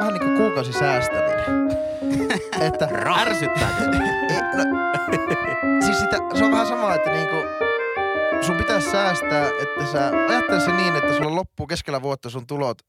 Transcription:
Already playing: D#4
0.02 D#5
0.21 C#4 C#5
0.39 A4
0.73 F#4 B4
0.92 D#4 A4
1.09 D#4 C#5
1.29 G#4
1.47 C#4
1.65 D#4
2.02 C#4
2.20 A4
2.55 F#4
2.73 D#4
2.91 F4
3.12 E5
3.27 E4
3.46 F4
3.64 F5
3.81 C#4
3.99 G4 A5
4.35 F4 G5
4.53 C#4
4.71 F4 F5
5.08 E4 C#5
5.26 F4 D5
5.45 E5
5.63 C#4
5.80 G4 F5
6.17 F4
6.34 C#4 E5
6.52 F4 D#5
6.88 D#4 C5
7.06 G4 D5
7.43 D#4 D#5
7.61 A#4 D5
7.79 C5
7.96 G4 D5
8.15 D#4
8.32 E4 C#5
8.50 D5
8.68 D4
8.86 F4 A4
9.05 D5
9.22 D4 A4
9.40 A4 D5
9.77 F4
9.94 D4
10.12 E4 C#5
10.30 D5
10.48 D4 F5
10.67 F4 D5
11.03 D4

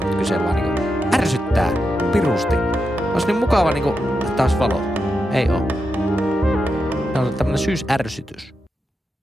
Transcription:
Already playing: G3 D#4
0.02 G2 G4 A#4, davul high
0.16 davul high
0.27 F4 G#4, davul high
0.40 davul high
0.52 C2 D#4 G4, davul low
0.65 davul high
0.75 D4 F4, davul high
0.99 G2 D#4 G4, davul high
1.06 F4
1.11 D#4 G#4
1.15 G4, davul high
1.26 davul high
1.39 davul high
1.47 D4 A#4 D5, davul low
1.52 A#1 F3
1.62 G#4 C5, davul high
1.73 G4 A#4, davul high
1.97 F2 F4 A#4, davul high
2.12 davul high
2.22 G#4 C5, davul high
2.37 davul high
2.49 A#1 F4 A#4, davul low
2.62 davul high
2.74 G#4 C5, davul high
2.86 davul high
2.98 G1 F4 A#4, davul high
3.11 davul high
3.23 davul high
3.36 davul high
3.47 F1 G#3 F4 D5 D#5, davul low
3.51 C5
3.56 A#4 D5
3.60 G#4 C5, davul high
3.72 A#4, davul high
3.77 G4
3.97 C2 A#4, davul high
4.02 F4
4.09 davul high
4.21 F4 G#4, davul high
4.34 davul high
4.46 F1 C4 G4, davul low
4.60 davul high
4.71 F4, davul high
4.75 D4
4.96 G2 C4 G4, davul high
5.09 davul high
5.34 davul high
5.45 C2 G3 C4 D#4 F4, davul low
5.58 D#4 G4, davul high
5.70 davul high
5.94 G2 D#4 G4, davul high
6.08 F4 G#4, davul high
6.17 A#4, davul high
6.21 G4
6.31 davul high
6.42 C2 G4 C5, davul low
6.55 F4 G#4
6.67 D#2 G4 A#4, davul high
6.80 davul high
6.90 D2 G4 C5, davul high
7.16 C2, davul high
7.29 davul high
7.39 C2 G3 C4 D#4 D#5, davul low

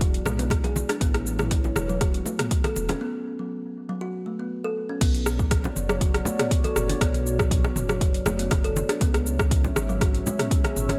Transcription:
Already playing: E1 E4 G#4 D5
0.01 F#4, kick, closed hi-hat, cabasa
0.14 closed hi-hat, cabasa
0.25 B1 G#3, cross-stick, mid tom, low bongo, muted conga, high conga, low conga, cabasa
0.39 B3, closed hi-hat, low bongo, cabasa
0.50 kick, cross-stick, closed hi-hat, muted conga, high conga, cabasa
0.64 G#4, closed hi-hat, low bongo, cabasa
0.76 muted conga, high conga, cabasa
0.89 D4, cross-stick, closed hi-hat, cabasa
1.01 A1 A3 B3 E4 B4 C#5, kick, closed hi-hat, muted conga, cabasa
1.14 cross-stick, closed hi-hat, cabasa
1.26 cabasa
1.39 F#3, cross-stick, mid tom, muted conga, cabasa
1.51 kick, closed hi-hat, low conga, cabasa
1.64 high bongo, low bongo, muted conga, cabasa
1.76 E1, cross-stick, high bongo, low bongo, high conga, low conga, cabasa
1.89 F#3, muted conga, cabasa
2.01 F#4, kick, cross-stick, closed hi-hat, cabasa
2.14 closed hi-hat, cabasa
2.26 A3, high bongo, low bongo, muted conga, cabasa
2.39 B3, cross-stick, closed hi-hat, mid tom, cabasa
2.51 kick, closed hi-hat, muted conga, cabasa
2.64 A4, cross-stick, closed hi-hat, high conga, cabasa
2.76 E1, muted conga, cabasa
2.89 C#4, cross-stick, closed hi-hat, high bongo, low bongo, high conga, low conga, cabasa
3.01 B3
3.39 F#3
3.89 F#3
4.01 F#4
4.26 A3
4.40 B3
4.64 A4
4.89 C#4
5.01 B1 B3 F#4 C#5 D5, kick, closed hi-hat, crash, muted conga, cabasa
5.14 closed hi-hat, cabasa
5.26 cross-stick, cabasa
5.39 F#3, kick, muted conga, cabasa
5.51 kick, cross-stick, closed hi-hat, cabasa
5.64 muted conga, low conga, cabasa
5.76 F#1, high conga, cabasa
5.89 F#3, cross-stick, muted conga, cabasa
6.01 F#4, kick, closed hi-hat, cabasa
6.14 cross-stick, closed hi-hat, cabasa
6.25 A3, muted conga, low conga, cabasa
6.39 B3, cross-stick, closed hi-hat, mid tom, cabasa
6.51 kick, closed hi-hat, muted conga, cabasa
6.64 A4, closed hi-hat, high conga, cabasa
6.76 F#1, cross-stick, mid tom, muted conga, cabasa
6.89 D4, closed hi-hat, high conga, cabasa
7.01 B1 B3, kick, cross-stick, closed hi-hat, muted conga, cabasa
7.14 closed hi-hat, high conga, cabasa
7.26 cabasa
7.39 F#3, kick, cross-stick, muted conga, cabasa
7.51 kick, closed hi-hat, cabasa
7.64 cross-stick, muted conga, low conga, cabasa
7.76 F#1, mid tom, high conga, cabasa
7.89 F#3, cross-stick, mid tom, muted conga, cabasa
8.01 F#4, kick, closed hi-hat, cabasa
8.14 closed hi-hat, cabasa
8.26 F#1 A3, cross-stick, muted conga, high conga, low conga, cabasa
8.39 B3, closed hi-hat, cabasa
8.51 kick, cross-stick, closed hi-hat, muted conga, high conga, low conga, cabasa
8.64 A4, closed hi-hat, cabasa
8.76 muted conga, high conga, cabasa
8.89 D4, cross-stick, closed hi-hat, cabasa
9.01 C#2 B3 C#4 G#4 C#5 E5, kick, closed hi-hat, muted conga, cabasa
9.14 cross-stick, closed hi-hat, cabasa
9.26 cabasa
9.39 F#3, kick, cross-stick, muted conga, cabasa
9.51 kick, closed hi-hat, cabasa
9.64 muted conga, low conga, cabasa
9.76 G#1, cross-stick, high conga, cabasa
9.89 F#3, muted conga, cabasa
10.01 F#4, kick, cross-stick, closed hi-hat, cabasa
10.15 closed hi-hat, cabasa
10.26 G#3, muted conga, low conga, cabasa
10.39 B3, cross-stick, closed hi-hat, mid tom, cabasa
10.51 kick, closed hi-hat, muted conga, cabasa
10.64 G#4, cross-stick, closed hi-hat, high conga, cabasa
10.76 G#1, mid tom, muted conga, cabasa
10.89 C#4, cross-stick, closed hi-hat, high conga, cabasa

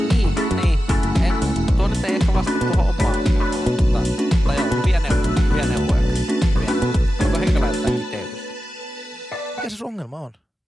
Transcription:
Already playing: A3 F#5 E6
0.10 kick, snare, closed hi-hat
0.24 F#1, muted clean electric guitar stroke
0.36 A3 C#4 E4 F#4 G#4 A4, open hi-hat
0.51 F#2, closed hi-hat
0.63 kick, closed hi-hat
0.88 F#1 A3 C#4 E4 F#4 A4 G#5, kick, open hi-hat
1.03 F#1, closed hi-hat
1.15 F#2, kick, snare, closed hi-hat
1.29 E4 F#4 A4
1.42 C#2, open hi-hat
1.55 E1, muted clean electric guitar stroke, closed hi-hat
1.68 B1 B4 A5, kick, closed hi-hat
1.82 muted clean electric guitar stroke
1.95 open hi-hat
2.07 A3 C#4 D4 F#4, closed hi-hat
2.21 kick, snare, closed hi-hat
2.34 B1, muted clean electric guitar stroke
2.46 A3 C#4 D4 F#4 A4 B4, open hi-hat
2.61 B2, closed hi-hat
2.73 B1, kick, closed hi-hat
2.98 G#2 A3 D4 F#4 A4 B4 C#5, kick, open hi-hat
3.14 closed hi-hat
3.26 kick, snare, closed hi-hat
3.39 D4 A4 B4
3.52 open hi-hat
3.66 B2, muted clean electric guitar stroke, closed hi-hat
3.79 B1, kick, closed hi-hat
3.92 muted clean electric guitar stroke
4.05 open hi-hat
4.18 A3 C#4 D4 F#4, closed hi-hat
4.31 kick, snare, closed hi-hat
4.45 B1, muted clean electric guitar stroke
4.57 A3 C#4 D4 F#4 A4 B4, open hi-hat
4.71 B2, closed hi-hat
4.84 kick, closed hi-hat
5.08 B1 A3 D4 F#4 A4 B4 D5, kick, open hi-hat
5.24 B1 E5, closed hi-hat
5.36 F#5, kick, snare, closed hi-hat
5.50 B1 D4 A4 B4
5.62 B1, open hi-hat
5.76 D2, muted clean electric guitar stroke, closed hi-hat
5.89 B1, kick, closed hi-hat
6.03 muted clean electric guitar stroke
6.16 open hi-hat
6.28 A3 C#4 D4 F#4, closed hi-hat
6.42 kick, snare, closed hi-hat
6.55 B1, muted clean electric guitar stroke
6.67 A3 C#4 D4 F#4 A4 B4, open hi-hat
6.82 B2, closed hi-hat
6.94 B1, kick, closed hi-hat
7.19 G#2 A3 D4 F#4 A4 C#5, kick, open hi-hat
7.35 closed hi-hat
7.47 kick, snare, closed hi-hat
7.61 D4 A4 B4
7.74 open hi-hat
7.87 B2, muted clean electric guitar stroke, closed hi-hat
9.31 D5
9.58 F#5

